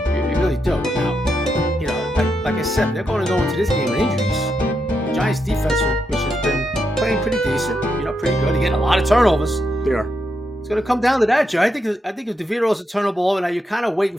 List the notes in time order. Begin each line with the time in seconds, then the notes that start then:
Already playing: D5
0.05 D2 D3 F3 B3 D4 G4
0.22 B3 D4 G4
0.34 B1 D3 F3 B3 D4 G4
0.65 G1 D3 F3 B3 D4 G4
0.83 B4, muted upright bass stroke
0.95 B1 D3 F3 B3 D4 G4
1.25 D2 D3 F3 B3 D4 G4 D5
1.44 B3 D4 G4 C5
1.55 D#2 D3 F3 B3 D4 G4
1.85 D2 D3 A3 C4 F#4 A4 B4
2.15 E2 D3 A3 C4 F#4 A4
2.19 A4
2.46 F#2 D3 A3 C4 F#4 A4
2.64 C4 F#4 A4, muted upright bass stroke
2.76 A2 D3 A3 C4 F#4 A4
3.07 G2 C3 F3 C4 D4 G4
3.26 A#4
3.37 F2 C3 F3 C4 D4 G4
3.68 G#2 C3 F3 C4 D4 G4 C5
3.86 C4 D4 G4 D5
3.98 G2 C3 F3 C4 D4 G4
4.18 C5
4.28 C2 C3 G3 A#3 D#4 G4
4.58 D2 C3 G3 A#3 D#4 G4
4.88 D#2 C3 G3 A#3 D#4 G4
5.07 A#3 D#4 G4
5.18 C2 C3 G3 A#3 D#4 G4
5.48 G#1 D#3 G3 C4 D#4 G#4
5.70 A#4
5.80 D#3 G3 C4 D#4 G#4
6.09 G1 D3 F3 B3 D4 G4 D5
6.30 F5
6.43 D3 F3 B3 D4 G4 D#5
6.74 G#1 D#3 F#3 C4 D#4 G#4 D5
6.97 C5
7.09 D#3 F#3 C4 D#4 G#4
7.32 B4
7.44 G1 D3 F3 B3 D4 G4
7.68 F4
7.75 G4
7.82 D3 F3 B3 D4 G4 G#4
8.23 C2 C3 G3 A#3 D#4 G4 C5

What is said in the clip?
You, you, really do. Now, you know, like like I said, they're going to go into this game with injuries. And the Giants' defense, which has been playing pretty decent, you know, pretty good. They're getting a lot of turnovers. They are. It's going to come down to that, Joe. I think I think if DeVito is a turnover over now, you're kind of waiting